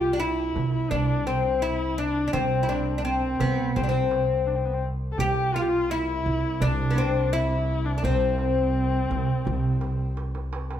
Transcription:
Already playing: C2 F4 G4
0.03 darbuka ka
0.13 D4
0.20 E4
0.38 darbuka ka
0.56 C2, darbuka dum
0.73 E4, darbuka ka
0.90 C2 D4, darbuka dum
1.26 C4
1.62 E4
1.98 D4
2.28 D4
2.33 C2 C4, darbuka dum
2.52 darbuka ka
2.63 E4
2.69 D4, darbuka tek
2.87 darbuka ka
2.98 D4
3.05 C4
3.23 darbuka ka
3.40 C2 B3, darbuka dum
3.58 darbuka ka
3.76 C2 C4, darbuka dum
3.83 D4
3.89 C4
4.11 darbuka tek
4.46 D4
4.56 C4
4.65 B3
4.73 C4
4.83 darbuka ka
5.12 A4
5.18 C2 G4, darbuka dum
5.36 darbuka ka
5.54 F4, darbuka tek
5.61 G4
5.69 F4, darbuka ka
5.90 E4
6.08 darbuka ka
6.26 C2
6.43 darbuka ka
6.60 C2 D4, darbuka dum
6.91 B3
6.96 C4, darbuka tek
7.33 E4
7.85 D4
7.98 D4
8.03 C2 C4, darbuka dum
8.38 darbuka tek
8.57 darbuka ka
8.92 darbuka ka
9.11 C2, darbuka dum
9.28 darbuka ka
9.45 C2, darbuka dum
9.81 darbuka tek
9.99 darbuka ka
10.17 darbuka tek
10.35 darbuka ka
10.53 darbuka tek
10.71 darbuka ka

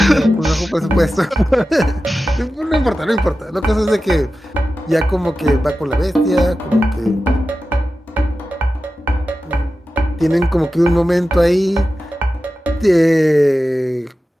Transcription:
0.00 G3, bombo rim, bombo low
0.14 C4, bombo rim
0.22 A3, cowbell
0.34 bombo rim, djembe slap
0.44 bombo rim, bombo low, cowbell, djembe tone
0.57 djembe slap
0.81 G3
0.90 G3, bombo rim, bombo low, cowbell, djembe bass
1.02 djembe slap, djembe tone
1.12 djembe slap
1.26 bombo rim
1.36 bombo rim, bombo low
1.48 djembe slap
1.59 bombo rim, cowbell
1.71 djembe slap, djembe tone
1.81 bombo rim, bombo low, djembe slap, djembe bass
1.95 bombo rim
2.05 cowbell
2.16 bombo rim, djembe slap
2.26 bombo rim, bombo low, cowbell, djembe tone
2.39 djembe slap
2.62 djembe slap
2.72 bombo rim, bombo low, cowbell, djembe bass
2.85 djembe slap, djembe tone
2.95 djembe slap
3.09 bombo rim, cowbell
3.18 bombo rim, bombo low
3.30 djembe slap
3.42 bombo rim
3.53 djembe slap, djembe tone
3.63 bombo rim, bombo low, djembe slap, djembe bass
3.86 cowbell, djembe slap
3.98 djembe slap
4.09 bombo rim, bombo low, cowbell, djembe slap, djembe tone
4.22 djembe slap
4.32 bombo rim, djembe slap
4.44 bombo rim, djembe slap
4.55 bombo rim, bombo low, cowbell, djembe bass
4.67 bombo rim, djembe tone
4.77 djembe slap
4.89 bombo rim, cowbell, djembe slap
5.00 bombo rim, bombo low, djembe bass
5.13 bombo rim, djembe bass
5.23 cowbell, djembe slap
5.36 djembe slap
5.41 D4
5.46 C4, bombo rim, bombo low, djembe slap, djembe bass
5.69 cowbell
5.82 bombo rim, djembe slap
5.92 bombo rim, bombo low, cowbell, djembe tone
6.04 djembe slap
6.15 D4
6.27 djembe slap
6.32 D4
6.37 C4, bombo rim, bombo low, cowbell, djembe bass
6.50 djembe slap, djembe tone
6.60 djembe slap
6.72 A3, bombo rim, cowbell
6.82 bombo rim, bombo low
6.94 djembe slap
7.04 G3, bombo rim
7.17 djembe slap, djembe tone
7.26 C4, bombo rim, bombo low, djembe slap, djembe bass
7.40 bombo rim
7.49 cowbell
7.62 bombo rim, djembe slap
7.71 bombo rim, bombo low, cowbell, djembe tone
7.85 djembe slap
8.08 djembe slap
8.16 bombo rim, bombo low, cowbell, djembe bass
8.31 djembe tone
8.40 djembe slap
8.51 bombo rim, cowbell
8.61 bombo rim, bombo low
8.75 djembe slap
8.84 bombo rim, cowbell
8.98 djembe slap, djembe tone
9.07 bombo rim, bombo low, djembe slap, djembe bass
9.20 bombo rim
9.28 cowbell
9.43 bombo rim, djembe slap
9.51 bombo rim, bombo low, cowbell, djembe tone
9.65 djembe slap
9.87 djembe slap
9.96 bombo rim, bombo low, cowbell, djembe bass
10.10 djembe slap, djembe tone
10.21 djembe slap
10.31 bombo rim, cowbell
10.42 bombo rim, bombo low
10.54 djembe slap
10.64 bombo rim, cowbell
10.78 djembe slap, djembe tone
10.86 bombo rim, bombo low, djembe slap, djembe bass
11.10 bombo rim
11.23 djembe slap
11.31 bombo rim, bombo low, cowbell, djembe slap, djembe tone
11.44 bombo rim, djembe slap
11.55 bombo rim
11.67 djembe slap
11.76 bombo rim, bombo low, cowbell, djembe slap, djembe bass
11.90 djembe tone
12.00 bombo rim, djembe slap
12.12 bombo rim, cowbell
12.21 bombo rim, bombo low
12.34 bombo rim, djembe slap
12.44 cowbell
12.56 bombo rim
12.66 bombo low, cowbell, djembe bass

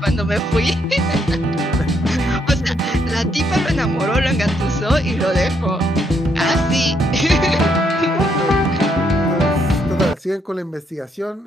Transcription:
0.06 E2 D3, kick, closed hi-hat, low conga
0.23 high conga
0.36 E3 B3 D4 G4, closed hi-hat, high conga
0.51 E2 E3 B3 D4 G4, kick, snare, closed hi-hat
0.67 closed hi-hat
0.84 E3
0.97 E2 E3 B3 D4 G4, open hi-hat, high conga
1.13 D3, snare, closed hi-hat, low conga
1.28 E3, muted clean electric guitar stroke, kick, closed hi-hat, high conga
1.43 B3 D4 G4, low conga
1.57 D3 E3 B3 D4 G4, snare, closed hi-hat
1.73 E2 C#3, kick, closed hi-hat, high conga
1.87 D3, closed hi-hat, high conga
2.03 B2, snare
2.18 B1 E3 B3 D4 G4, closed hi-hat
2.33 C#3
2.48 E2 D3, kick, closed hi-hat, low conga
2.79 E3 B3 D4 G4, closed hi-hat, high conga
2.94 E2 E3 B3 G4, muted clean electric guitar stroke, kick, closed hi-hat
3.09 closed hi-hat
3.24 E3, high conga
3.39 E2 E3 B3 D4 G4, open hi-hat, high conga
3.55 D3, snare, low conga
3.69 C#3 E3, kick, snare, closed hi-hat
3.85 B3 D4 G4, low conga
4.00 D3 E3 B3 G4, muted clean electric guitar stroke, closed hi-hat
4.15 E2 C#3, kick, high conga
4.30 D3, closed hi-hat, high conga
4.46 D3, snare
4.60 B1 E3 B3 D4 G4, closed hi-hat
4.76 C#3
4.90 E2 D3, kick, closed hi-hat, low conga
5.06 snare, high conga
5.19 E3 B3 D4 G4, closed hi-hat, high conga
5.34 E2 E3 B3 D4 G4, kick, snare, closed hi-hat
5.49 closed hi-hat
5.66 E3, high conga
5.79 E2 E3 D4 G4, muted clean electric guitar stroke, closed hi-hat, high conga
5.95 D3, snare, closed hi-hat, high conga
6.09 C#3 E3, kick, closed hi-hat, high conga
6.25 kick, low conga
6.39 D3 E3 B3 D4 E4 G4, closed hi-hat
6.55 E2 C#3, kick, snare, closed hi-hat, high conga
6.69 D3, closed hi-hat, high conga
6.86 D3
7.00 B1 E3 B3 D4 G4, closed hi-hat, low conga
7.10 low conga
7.15 C#3
7.20 low conga
7.29 E2 D3 E3 B3 D4 G4, kick, snare, ride bell
7.47 E2, snare
7.59 E3 B3 D4 E4 G4, snare, ride bell, high conga, low conga
7.75 E3, ride bell, high conga
7.90 ride bell
8.06 E3
8.19 E3 G3 B3 D4 F#4 G4, open hi-hat, high conga, low conga
8.35 D3, snare
8.48 E2 C#3 D3 G3 G4, kick, ride bell
8.65 B3 D4 G4, high conga
8.79 D3 E3 B3 D4 E4 G4, muted fingered electric bass stroke, snare, ride bell
8.96 G2 C#3
9.09 D3 G3 D4 F#4, kick, ride bell
9.25 D3, high conga
9.39 E2 D3 E3 D4 G4, ride bell, high conga, low conga
9.55 E2 C#3 B3 D4 G4
9.70 B1 D3 D4, kick, snare, ride bell
9.85 E2
10.00 E3 B3 D4, muted clean electric guitar stroke, snare, ride bell, high conga, low conga

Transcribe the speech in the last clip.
cuando me fui. O sea, la tipa lo enamoró, lo engatusó y lo dejó. Así. Entonces, total, siguen con la investigación.